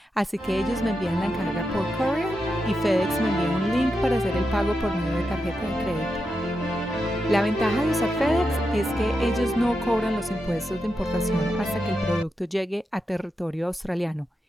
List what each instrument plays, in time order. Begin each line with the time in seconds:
0.39 double bass section F1, cello section F2, viola section C4, violin section F4 C5 A5
0.72 viola section D4, violin section A4 F5
1.05 double bass section F1, cello section F2, viola section E4, violin section F4 C5 A5
1.22 viola section F4
1.37 viola section D4, violin section A4 F5
1.69 double bass section A1, cello section A2, viola section E4, violin section E4 C5 A5
1.85 viola section F4
2.01 viola section E4, violin section A4 E5
2.33 double bass section A1, cello section A2, violin section E4 C5 A5, viola section G4
2.50 viola section F4
2.65 viola section E4, violin section A4 E5
2.97 double bass section D2, cello section D3, viola section D4, violin section F4 D5 A5
3.28 viola section E4, violin section A4 F5
3.61 double bass section A#1, cello section A#2, viola section F4, violin section F4 D5 F5
3.95 viola section G4, violin section G4 F5 G5
4.28 double bass section C2, cello section C3, viola section E4, violin section E4 C5 E5
4.62 violin section G4 E5 G5
4.95 double bass section C2, cello section D3, violin section E4 C5 E5
5.12 viola section F4
5.28 cello section C3, viola section E4, violin section G4 E5 G5
5.45 viola section D4
5.61 double bass section F1, cello section F2, viola section C4, violin section A4 C5 F5
5.94 viola section D4, violin section A4 C5 F5
6.26 double bass section F1, cello section F2, viola section E4, violin section A4 C5 F5
6.43 viola section F4
6.59 viola section D4, violin section A4 C5 F5
6.91 double bass section A1, cello section A2, viola section E4, violin section A4 C5 E5
7.07 viola section F4
7.23 viola section E4, violin section A4 C5 E5
7.56 double bass section A1, cello section A2, viola section G4, violin section A4 C5 E5
7.72 viola section F4
7.88 viola section E4, violin section A4 C5 E5
8.20 double bass section D2, cello section D3, viola section C4, violin section A4 F5
8.53 viola section D4, violin section A#4
8.86 double bass section C2, cello section C3, viola section E4, violin section A#4 C5 G5
9.21 viola section G4
9.56 double bass section F1, cello section F2, viola section F4, violin section A4 C5 F5
10.27 violin section D5
10.62 violin section C5
10.96 double bass section F1, cello section F2, violin section A3 A4 C5, viola section A4
11.31 violin section D5
11.62 double bass section G1, cello section G2, viola section C5, violin section C5 E5
11.80 violin section F5
11.97 violin section D5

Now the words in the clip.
así que ellos me envían la encarga por courier y FedEx me envía un link para hacer el pago por medio de tarjeta de crédito. La ventaja de usar FedEx es que ellos no cobran los impuestos de importación hasta que el producto llegue a territorio australiano